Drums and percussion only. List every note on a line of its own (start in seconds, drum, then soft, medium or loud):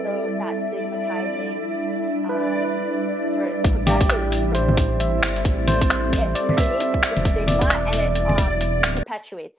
3.64 kick loud
3.64 closed hi-hat medium
3.87 open hi-hat medium
3.87 low bongo medium
4.01 kick loud
4.01 closed hi-hat medium
4.10 finger snap loud
4.10 closed hi-hat medium
4.32 open hi-hat medium
4.55 closed hi-hat medium
4.68 low bongo medium
4.77 kick loud
4.77 open hi-hat medium
5.00 closed hi-hat medium
5.23 finger snap loud
5.23 open hi-hat medium
5.36 closed hi-hat soft
5.45 kick loud
5.45 closed hi-hat medium
5.68 open hi-hat medium
5.68 low bongo medium
5.81 kick loud
5.81 closed hi-hat medium
5.90 finger snap loud
5.90 closed hi-hat medium
6.13 kick medium
6.13 open hi-hat medium
6.35 closed hi-hat medium
6.49 low bongo medium
6.58 kick loud
6.58 open hi-hat medium
6.80 closed hi-hat medium
6.94 kick medium
7.03 finger snap loud
7.03 open hi-hat medium
7.17 closed hi-hat soft
7.17 low bongo medium
7.25 kick loud
7.25 closed hi-hat medium
7.48 open hi-hat medium
7.48 low bongo medium
7.61 kick loud
7.61 closed hi-hat medium
7.70 finger snap loud
7.70 closed hi-hat medium
7.93 open hi-hat medium
8.15 closed hi-hat medium
8.29 low bongo medium
8.38 kick loud
8.38 open hi-hat medium
8.61 closed hi-hat medium
8.83 finger snap loud
8.83 open hi-hat medium
8.97 closed hi-hat soft